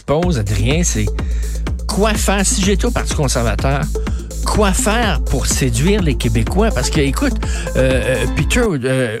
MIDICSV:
0, 0, Header, 1, 6, 480
1, 0, Start_track
1, 0, Key_signature, 0, "minor"
1, 0, Tempo, 480000
1, 227, Time_signature, 4, 2, 24, 8
1, 8660, End_track
2, 0, Start_track
2, 0, Title_t, "Synth arpeggio sound"
2, 0, Program_c, 0, 84
2, 226, Note_on_c, 0, 57, 80
2, 313, Note_off_c, 0, 57, 0
2, 351, Note_on_c, 0, 64, 73
2, 399, Note_off_c, 0, 64, 0
2, 467, Note_on_c, 0, 72, 70
2, 585, Note_off_c, 0, 72, 0
2, 591, Note_on_c, 0, 60, 72
2, 671, Note_off_c, 0, 60, 0
2, 706, Note_on_c, 0, 64, 74
2, 793, Note_off_c, 0, 64, 0
2, 831, Note_on_c, 0, 72, 73
2, 911, Note_off_c, 0, 72, 0
2, 947, Note_on_c, 0, 60, 98
2, 1033, Note_off_c, 0, 60, 0
2, 1072, Note_on_c, 0, 69, 98
2, 1152, Note_off_c, 0, 69, 0
2, 1187, Note_on_c, 0, 69, 79
2, 1273, Note_off_c, 0, 69, 0
2, 1312, Note_on_c, 0, 72, 72
2, 1392, Note_off_c, 0, 72, 0
2, 1427, Note_on_c, 0, 72, 76
2, 1540, Note_off_c, 0, 72, 0
2, 1552, Note_on_c, 0, 72, 74
2, 1600, Note_off_c, 0, 72, 0
2, 1667, Note_on_c, 0, 57, 80
2, 1719, Note_off_c, 0, 57, 0
2, 1792, Note_on_c, 0, 72, 76
2, 1872, Note_off_c, 0, 72, 0
2, 1907, Note_on_c, 0, 57, 75
2, 1993, Note_off_c, 0, 57, 0
2, 2031, Note_on_c, 0, 69, 99
2, 2111, Note_off_c, 0, 69, 0
2, 2146, Note_on_c, 0, 57, 80
2, 2233, Note_off_c, 0, 57, 0
2, 2271, Note_on_c, 0, 64, 73
2, 2319, Note_off_c, 0, 64, 0
2, 2386, Note_on_c, 0, 72, 74
2, 2505, Note_off_c, 0, 72, 0
2, 2511, Note_on_c, 0, 60, 74
2, 2591, Note_off_c, 0, 60, 0
2, 2627, Note_on_c, 0, 64, 76
2, 2713, Note_off_c, 0, 64, 0
2, 2752, Note_on_c, 0, 72, 75
2, 2831, Note_off_c, 0, 72, 0
2, 2867, Note_on_c, 0, 60, 99
2, 2953, Note_off_c, 0, 60, 0
2, 2992, Note_on_c, 0, 69, 92
2, 3071, Note_off_c, 0, 69, 0
2, 3108, Note_on_c, 0, 69, 81
2, 3193, Note_off_c, 0, 69, 0
2, 3232, Note_on_c, 0, 72, 72
2, 3312, Note_off_c, 0, 72, 0
2, 3347, Note_on_c, 0, 72, 72
2, 3460, Note_off_c, 0, 72, 0
2, 3472, Note_on_c, 0, 72, 75
2, 3520, Note_off_c, 0, 72, 0
2, 3588, Note_on_c, 0, 57, 84
2, 3639, Note_off_c, 0, 57, 0
2, 3712, Note_on_c, 0, 72, 77
2, 3792, Note_off_c, 0, 72, 0
2, 3826, Note_on_c, 0, 57, 73
2, 3913, Note_off_c, 0, 57, 0
2, 3951, Note_on_c, 0, 69, 93
2, 4031, Note_off_c, 0, 69, 0
2, 4066, Note_on_c, 0, 57, 82
2, 4153, Note_off_c, 0, 57, 0
2, 4191, Note_on_c, 0, 65, 73
2, 4239, Note_off_c, 0, 65, 0
2, 4307, Note_on_c, 0, 72, 72
2, 4425, Note_off_c, 0, 72, 0
2, 4432, Note_on_c, 0, 60, 74
2, 4511, Note_off_c, 0, 60, 0
2, 4546, Note_on_c, 0, 65, 80
2, 4633, Note_off_c, 0, 65, 0
2, 4671, Note_on_c, 0, 72, 77
2, 4751, Note_off_c, 0, 72, 0
2, 4786, Note_on_c, 0, 60, 99
2, 4873, Note_off_c, 0, 60, 0
2, 4912, Note_on_c, 0, 69, 93
2, 4991, Note_off_c, 0, 69, 0
2, 5028, Note_on_c, 0, 69, 84
2, 5113, Note_off_c, 0, 69, 0
2, 5152, Note_on_c, 0, 72, 73
2, 5232, Note_off_c, 0, 72, 0
2, 5268, Note_on_c, 0, 72, 78
2, 5380, Note_off_c, 0, 72, 0
2, 5392, Note_on_c, 0, 72, 71
2, 5440, Note_off_c, 0, 72, 0
2, 5508, Note_on_c, 0, 57, 80
2, 5559, Note_off_c, 0, 57, 0
2, 5632, Note_on_c, 0, 72, 75
2, 5712, Note_off_c, 0, 72, 0
2, 5748, Note_on_c, 0, 57, 75
2, 5833, Note_off_c, 0, 57, 0
2, 5872, Note_on_c, 0, 69, 92
2, 5952, Note_off_c, 0, 69, 0
2, 5988, Note_on_c, 0, 57, 81
2, 6074, Note_off_c, 0, 57, 0
2, 6112, Note_on_c, 0, 65, 75
2, 6160, Note_off_c, 0, 65, 0
2, 6229, Note_on_c, 0, 72, 74
2, 6346, Note_off_c, 0, 72, 0
2, 6352, Note_on_c, 0, 60, 78
2, 6432, Note_off_c, 0, 60, 0
2, 6468, Note_on_c, 0, 65, 82
2, 6553, Note_off_c, 0, 65, 0
2, 6592, Note_on_c, 0, 72, 76
2, 6672, Note_off_c, 0, 72, 0
2, 6708, Note_on_c, 0, 60, 101
2, 6793, Note_off_c, 0, 60, 0
2, 6832, Note_on_c, 0, 69, 95
2, 6912, Note_off_c, 0, 69, 0
2, 6947, Note_on_c, 0, 69, 85
2, 7033, Note_off_c, 0, 69, 0
2, 7070, Note_on_c, 0, 72, 76
2, 7151, Note_off_c, 0, 72, 0
2, 7187, Note_on_c, 0, 72, 76
2, 7239, Note_off_c, 0, 72, 0
2, 7311, Note_on_c, 0, 57, 70
2, 7391, Note_off_c, 0, 57, 0
2, 7427, Note_on_c, 0, 69, 97
2, 7545, Note_off_c, 0, 69, 0
2, 7551, Note_on_c, 0, 65, 74
2, 7661, Note_off_c, 0, 65, 0
2, 7667, Note_on_c, 0, 72, 102
2, 7785, Note_off_c, 0, 72, 0
2, 7791, Note_on_c, 0, 69, 73
2, 7839, Note_off_c, 0, 69, 0
2, 7907, Note_on_c, 0, 57, 80
2, 7993, Note_off_c, 0, 57, 0
2, 8031, Note_on_c, 0, 64, 75
2, 8079, Note_off_c, 0, 64, 0
2, 8147, Note_on_c, 0, 72, 77
2, 8265, Note_off_c, 0, 72, 0
2, 8272, Note_on_c, 0, 60, 78
2, 8352, Note_off_c, 0, 60, 0
2, 8387, Note_on_c, 0, 64, 78
2, 8473, Note_off_c, 0, 64, 0
2, 8511, Note_on_c, 0, 69, 75
2, 8591, Note_off_c, 0, 69, 0
2, 8626, Note_on_c, 0, 60, 99
2, 8660, Note_off_c, 0, 60, 0
2, 8660, End_track
3, 0, Start_track
3, 0, Title_t, "String section"
3, 0, Program_c, 1, 48
3, 7905, Note_on_c, 1, 64, 74
3, 7905, Note_on_c, 1, 72, 74
3, 7906, Note_on_c, 1, 57, 75
3, 7906, Note_on_c, 1, 81, 89
3, 8660, Note_off_c, 1, 57, 0
3, 8660, Note_off_c, 1, 64, 0
3, 8660, Note_off_c, 1, 72, 0
3, 8660, Note_off_c, 1, 81, 0
3, 8660, End_track
4, 0, Start_track
4, 0, Title_t, "Analog synth lead"
4, 0, Program_c, 2, 81
4, 7906, Note_on_c, 2, 60, 110
4, 8660, Note_off_c, 2, 60, 0
4, 8660, End_track
5, 0, Start_track
5, 0, Title_t, "Analog synth bass"
5, 0, Program_c, 3, 38
5, 226, Note_on_c, 3, 33, 85
5, 4044, Note_off_c, 3, 33, 0
5, 4067, Note_on_c, 3, 33, 88
5, 7884, Note_off_c, 3, 33, 0
5, 7907, Note_on_c, 3, 33, 87
5, 8660, Note_off_c, 3, 33, 0
5, 8660, End_track
6, 0, Start_track
6, 0, Title_t, "Drums"
6, 226, Note_on_c, 9, 36, 115
6, 227, Note_on_c, 9, 42, 53
6, 326, Note_off_c, 9, 36, 0
6, 327, Note_off_c, 9, 42, 0
6, 351, Note_on_c, 9, 42, 54
6, 451, Note_off_c, 9, 42, 0
6, 466, Note_on_c, 9, 46, 101
6, 566, Note_off_c, 9, 46, 0
6, 591, Note_on_c, 9, 42, 53
6, 691, Note_off_c, 9, 42, 0
6, 707, Note_on_c, 9, 36, 105
6, 707, Note_on_c, 9, 42, 53
6, 807, Note_off_c, 9, 36, 0
6, 807, Note_off_c, 9, 42, 0
6, 832, Note_on_c, 9, 42, 52
6, 932, Note_off_c, 9, 42, 0
6, 946, Note_on_c, 9, 46, 83
6, 1046, Note_off_c, 9, 46, 0
6, 1072, Note_on_c, 9, 42, 52
6, 1172, Note_off_c, 9, 42, 0
6, 1186, Note_on_c, 9, 42, 49
6, 1187, Note_on_c, 9, 36, 115
6, 1286, Note_off_c, 9, 42, 0
6, 1287, Note_off_c, 9, 36, 0
6, 1311, Note_on_c, 9, 42, 55
6, 1411, Note_off_c, 9, 42, 0
6, 1426, Note_on_c, 9, 46, 101
6, 1526, Note_off_c, 9, 46, 0
6, 1551, Note_on_c, 9, 42, 50
6, 1651, Note_off_c, 9, 42, 0
6, 1666, Note_on_c, 9, 42, 53
6, 1667, Note_on_c, 9, 36, 107
6, 1767, Note_off_c, 9, 36, 0
6, 1767, Note_off_c, 9, 42, 0
6, 1792, Note_on_c, 9, 42, 54
6, 1892, Note_off_c, 9, 42, 0
6, 1907, Note_on_c, 9, 46, 90
6, 2007, Note_off_c, 9, 46, 0
6, 2031, Note_on_c, 9, 42, 52
6, 2132, Note_off_c, 9, 42, 0
6, 2147, Note_on_c, 9, 36, 118
6, 2147, Note_on_c, 9, 42, 54
6, 2247, Note_off_c, 9, 36, 0
6, 2247, Note_off_c, 9, 42, 0
6, 2271, Note_on_c, 9, 42, 55
6, 2371, Note_off_c, 9, 42, 0
6, 2386, Note_on_c, 9, 46, 103
6, 2486, Note_off_c, 9, 46, 0
6, 2512, Note_on_c, 9, 42, 56
6, 2612, Note_off_c, 9, 42, 0
6, 2627, Note_on_c, 9, 36, 118
6, 2627, Note_on_c, 9, 42, 54
6, 2727, Note_off_c, 9, 36, 0
6, 2727, Note_off_c, 9, 42, 0
6, 2752, Note_on_c, 9, 42, 56
6, 2852, Note_off_c, 9, 42, 0
6, 2867, Note_on_c, 9, 46, 90
6, 2967, Note_off_c, 9, 46, 0
6, 2992, Note_on_c, 9, 42, 54
6, 3092, Note_off_c, 9, 42, 0
6, 3107, Note_on_c, 9, 36, 117
6, 3107, Note_on_c, 9, 42, 50
6, 3207, Note_off_c, 9, 36, 0
6, 3207, Note_off_c, 9, 42, 0
6, 3232, Note_on_c, 9, 42, 59
6, 3332, Note_off_c, 9, 42, 0
6, 3346, Note_on_c, 9, 46, 105
6, 3446, Note_off_c, 9, 46, 0
6, 3471, Note_on_c, 9, 42, 54
6, 3571, Note_off_c, 9, 42, 0
6, 3586, Note_on_c, 9, 42, 55
6, 3587, Note_on_c, 9, 36, 105
6, 3686, Note_off_c, 9, 42, 0
6, 3687, Note_off_c, 9, 36, 0
6, 3711, Note_on_c, 9, 42, 53
6, 3811, Note_off_c, 9, 42, 0
6, 3826, Note_on_c, 9, 46, 95
6, 3926, Note_off_c, 9, 46, 0
6, 3950, Note_on_c, 9, 42, 56
6, 4050, Note_off_c, 9, 42, 0
6, 4066, Note_on_c, 9, 42, 50
6, 4067, Note_on_c, 9, 36, 122
6, 4166, Note_off_c, 9, 42, 0
6, 4167, Note_off_c, 9, 36, 0
6, 4191, Note_on_c, 9, 42, 56
6, 4291, Note_off_c, 9, 42, 0
6, 4306, Note_on_c, 9, 46, 111
6, 4406, Note_off_c, 9, 46, 0
6, 4431, Note_on_c, 9, 42, 53
6, 4531, Note_off_c, 9, 42, 0
6, 4546, Note_on_c, 9, 42, 52
6, 4547, Note_on_c, 9, 36, 113
6, 4646, Note_off_c, 9, 42, 0
6, 4647, Note_off_c, 9, 36, 0
6, 4671, Note_on_c, 9, 42, 52
6, 4771, Note_off_c, 9, 42, 0
6, 4786, Note_on_c, 9, 46, 86
6, 4886, Note_off_c, 9, 46, 0
6, 4910, Note_on_c, 9, 42, 54
6, 5010, Note_off_c, 9, 42, 0
6, 5026, Note_on_c, 9, 36, 122
6, 5026, Note_on_c, 9, 42, 50
6, 5126, Note_off_c, 9, 36, 0
6, 5126, Note_off_c, 9, 42, 0
6, 5150, Note_on_c, 9, 42, 55
6, 5250, Note_off_c, 9, 42, 0
6, 5266, Note_on_c, 9, 46, 106
6, 5366, Note_off_c, 9, 46, 0
6, 5390, Note_on_c, 9, 42, 54
6, 5490, Note_off_c, 9, 42, 0
6, 5506, Note_on_c, 9, 36, 108
6, 5506, Note_on_c, 9, 42, 55
6, 5606, Note_off_c, 9, 36, 0
6, 5606, Note_off_c, 9, 42, 0
6, 5630, Note_on_c, 9, 42, 58
6, 5730, Note_off_c, 9, 42, 0
6, 5745, Note_on_c, 9, 46, 96
6, 5845, Note_off_c, 9, 46, 0
6, 5870, Note_on_c, 9, 42, 55
6, 5970, Note_off_c, 9, 42, 0
6, 5986, Note_on_c, 9, 36, 121
6, 5986, Note_on_c, 9, 42, 51
6, 6086, Note_off_c, 9, 36, 0
6, 6086, Note_off_c, 9, 42, 0
6, 6110, Note_on_c, 9, 42, 52
6, 6210, Note_off_c, 9, 42, 0
6, 6225, Note_on_c, 9, 46, 104
6, 6325, Note_off_c, 9, 46, 0
6, 6350, Note_on_c, 9, 42, 51
6, 6450, Note_off_c, 9, 42, 0
6, 6465, Note_on_c, 9, 42, 49
6, 6466, Note_on_c, 9, 36, 118
6, 6565, Note_off_c, 9, 42, 0
6, 6566, Note_off_c, 9, 36, 0
6, 6590, Note_on_c, 9, 42, 52
6, 6690, Note_off_c, 9, 42, 0
6, 6706, Note_on_c, 9, 46, 90
6, 6806, Note_off_c, 9, 46, 0
6, 6830, Note_on_c, 9, 42, 51
6, 6930, Note_off_c, 9, 42, 0
6, 6946, Note_on_c, 9, 36, 120
6, 6946, Note_on_c, 9, 42, 49
6, 7046, Note_off_c, 9, 36, 0
6, 7046, Note_off_c, 9, 42, 0
6, 7071, Note_on_c, 9, 42, 53
6, 7171, Note_off_c, 9, 42, 0
6, 7185, Note_on_c, 9, 46, 104
6, 7285, Note_off_c, 9, 46, 0
6, 7311, Note_on_c, 9, 42, 52
6, 7411, Note_off_c, 9, 42, 0
6, 7426, Note_on_c, 9, 36, 112
6, 7426, Note_on_c, 9, 42, 52
6, 7526, Note_off_c, 9, 36, 0
6, 7526, Note_off_c, 9, 42, 0
6, 7550, Note_on_c, 9, 42, 55
6, 7650, Note_off_c, 9, 42, 0
6, 7666, Note_on_c, 9, 46, 89
6, 7766, Note_off_c, 9, 46, 0
6, 7791, Note_on_c, 9, 42, 52
6, 7891, Note_off_c, 9, 42, 0
6, 7906, Note_on_c, 9, 36, 117
6, 7907, Note_on_c, 9, 42, 50
6, 8006, Note_off_c, 9, 36, 0
6, 8007, Note_off_c, 9, 42, 0
6, 8032, Note_on_c, 9, 42, 53
6, 8132, Note_off_c, 9, 42, 0
6, 8147, Note_on_c, 9, 46, 103
6, 8247, Note_off_c, 9, 46, 0
6, 8272, Note_on_c, 9, 42, 52
6, 8371, Note_off_c, 9, 42, 0
6, 8386, Note_on_c, 9, 36, 111
6, 8387, Note_on_c, 9, 42, 46
6, 8486, Note_off_c, 9, 36, 0
6, 8487, Note_off_c, 9, 42, 0
6, 8512, Note_on_c, 9, 42, 49
6, 8612, Note_off_c, 9, 42, 0
6, 8626, Note_on_c, 9, 46, 85
6, 8660, Note_off_c, 9, 46, 0
6, 8660, End_track
0, 0, End_of_file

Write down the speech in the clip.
pose, Adrien, c'est quoi faire si j'étais au Parti conservateur? Quoi faire pour séduire les Québécois? Parce que écoute euh, euh Peter euh,